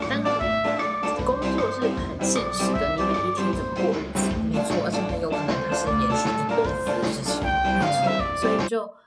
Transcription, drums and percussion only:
0.02 cross-stick, closed hi-hat
0.25 closed hi-hat
0.41 kick, closed hi-hat
0.64 closed hi-hat
0.79 cross-stick, closed hi-hat
1.03 closed hi-hat
1.18 kick, closed hi-hat
1.42 closed hi-hat
1.58 cross-stick, closed hi-hat
1.82 closed hi-hat
1.97 kick, closed hi-hat
2.21 closed hi-hat
2.36 cross-stick, closed hi-hat
2.60 closed hi-hat
2.75 kick, closed hi-hat
2.98 closed hi-hat
3.14 cross-stick, closed hi-hat
3.37 closed hi-hat
3.53 kick, closed hi-hat
3.76 closed hi-hat
3.92 snare
4.15 snare
4.22 snare
4.30 kick, closed hi-hat
4.54 closed hi-hat
4.70 snare, closed hi-hat
4.93 closed hi-hat
5.09 kick, closed hi-hat
5.32 closed hi-hat
5.48 snare, closed hi-hat
5.72 closed hi-hat
5.86 kick, closed hi-hat
6.10 closed hi-hat
6.25 snare, closed hi-hat
6.49 closed hi-hat
6.65 kick, closed hi-hat
6.88 closed hi-hat
7.02 snare, closed hi-hat
7.26 closed hi-hat
7.41 kick, closed hi-hat
7.65 closed hi-hat
7.80 snare, closed hi-hat
8.04 closed hi-hat
8.19 kick, closed hi-hat
8.43 closed hi-hat
8.59 snare, closed hi-hat

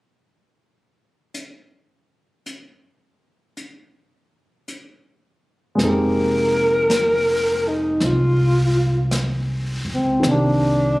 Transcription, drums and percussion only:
1.34 closed hi-hat
2.46 closed hi-hat
3.57 closed hi-hat
4.68 closed hi-hat
5.79 brush sweep, snare
6.90 brush sweep, snare, hi-hat pedal
8.00 brush sweep, snare
9.11 brush sweep, snare, hi-hat pedal
10.23 brush sweep, snare

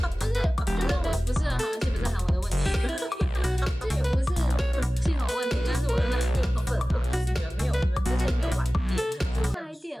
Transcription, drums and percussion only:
0.12 closed hi-hat
0.21 open hi-hat
0.35 closed hi-hat
0.44 kick
0.58 kick, closed hi-hat, high woodblock
0.67 open hi-hat
0.81 closed hi-hat
0.89 kick, snare
1.04 closed hi-hat
1.13 open hi-hat
1.27 closed hi-hat
1.36 kick, high woodblock
1.50 closed hi-hat
1.59 open hi-hat
1.73 closed hi-hat
1.81 kick, snare
1.96 closed hi-hat
2.05 open hi-hat
2.19 closed hi-hat
2.29 kick
2.43 open hi-hat
2.51 open hi-hat
2.66 kick, closed hi-hat
2.74 kick, snare
2.89 closed hi-hat
2.98 open hi-hat
3.12 closed hi-hat, high woodblock
3.21 kick
3.35 closed hi-hat
3.44 open hi-hat
3.58 closed hi-hat
3.66 kick, snare
3.81 closed hi-hat
3.90 open hi-hat
4.04 closed hi-hat
4.13 kick
4.27 kick, closed hi-hat, high woodblock
4.36 open hi-hat
4.50 closed hi-hat
4.59 kick, snare
4.73 closed hi-hat
4.82 open hi-hat
4.97 closed hi-hat
5.05 kick
5.20 closed hi-hat
5.29 open hi-hat
5.43 closed hi-hat
5.51 kick, snare
5.66 closed hi-hat
5.75 open hi-hat
5.89 closed hi-hat
5.98 kick
6.12 closed hi-hat
6.21 open hi-hat
6.35 kick, closed hi-hat
6.43 kick, snare
6.58 closed hi-hat
6.67 open hi-hat
6.81 closed hi-hat, high woodblock
6.90 kick
7.04 closed hi-hat
7.13 open hi-hat
7.27 closed hi-hat
7.36 kick, snare
7.50 closed hi-hat
7.59 open hi-hat
7.74 closed hi-hat
7.82 kick
7.96 kick, closed hi-hat, high woodblock
8.06 open hi-hat
8.20 closed hi-hat
8.28 kick, snare
8.43 closed hi-hat
8.52 open hi-hat
8.66 closed hi-hat
8.75 kick, high woodblock
8.89 closed hi-hat
8.98 open hi-hat
9.12 closed hi-hat
9.20 kick, snare
9.35 closed hi-hat
9.44 open hi-hat

